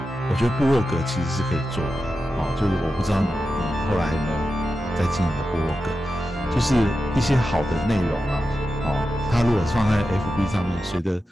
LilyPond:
<<
  \new Staff \with { instrumentName = "Pipe organ" } { \time 3/4 \key c \major \tempo 4 = 115 e''16 g'16 c'''16 e''16 g''16 g'16 c'''16 e''16 g''16 g'16 c'''16 e''16 | e''16 g'16 c'''16 e''16 g''16 g'16 c'''16 e''16 g''16 g'16 c'''16 e''16 | f''16 a'16 d'''16 f''16 a''16 a'16 d'''16 f''16 a''16 a'16 d'''16 f''16 | f''16 a'16 d'''16 f''16 a''16 a'16 d'''16 f''16 a''16 a'16 d'''16 f''16 |
\key a \phrygian f''16 a'16 a''16 f''16 a''16 a'16 a''16 f''16 a''16 a'16 a''16 f''16 | e''16 a'16 a''16 e''16 a''16 a'16 a''16 e''16 a''16 a'16 a''16 e''16 | d''16 f'16 a''16 d''16 f''16 f'16 a''16 d''16 d''16 f'16 bes''16 d''16 | }
  \new Staff \with { instrumentName = "Pipe organ" } { \clef bass \time 3/4 \key c \major << { c2 c'16 r8. | e,2 c'16 r8. | d,2 a16 r8. | f,2 a16 r8. |
\key a \phrygian d,2 a16 r8. | cis,2 a16 r8. | d,2 g,4 | } \\ { c,2. | e,,2. | d,,2. | f,,2. |
d,,2. | cis,,2. | d,,2 g,,4 | } >> }
>>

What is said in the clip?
我觉得部落格其实是可以做的。哦，就是我不知道你后来有没有在经营的部落格，就是一些好的内容啊。哦，它如果放在 FB 上面，随着